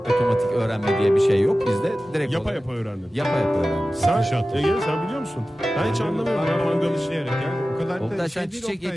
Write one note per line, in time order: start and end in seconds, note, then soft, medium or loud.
0.05 0.81 B2 medium
0.05 0.83 F3 medium
0.05 0.85 G3 soft
0.10 0.85 B4 loud
0.83 3.18 B2 medium
0.83 3.19 F3 medium
0.87 3.20 G3 medium
0.87 1.57 G4 loud
1.61 1.66 C5 medium
1.66 2.05 B4 loud
3.19 4.77 C3 medium
3.19 4.78 E3 medium
3.24 4.79 G3 soft
3.24 3.63 D4 loud
3.64 4.02 E4 medium
4.03 4.61 F4 loud
4.63 4.81 G4 medium
4.77 5.59 F2 medium
4.77 5.60 D3 medium
4.81 5.61 A3 medium
4.81 5.60 A4 loud
5.59 6.42 G2 medium
5.59 6.43 F3 soft
5.63 6.44 B3 medium
5.63 6.23 E4 loud
6.26 6.46 D4 medium
6.42 7.26 C3 medium
6.42 7.28 E3 soft
6.42 7.29 G3 soft
6.47 7.29 D4 medium
7.27 8.29 C3 medium
7.27 8.29 E3 medium
7.31 8.29 G3 medium
7.31 8.29 C4 medium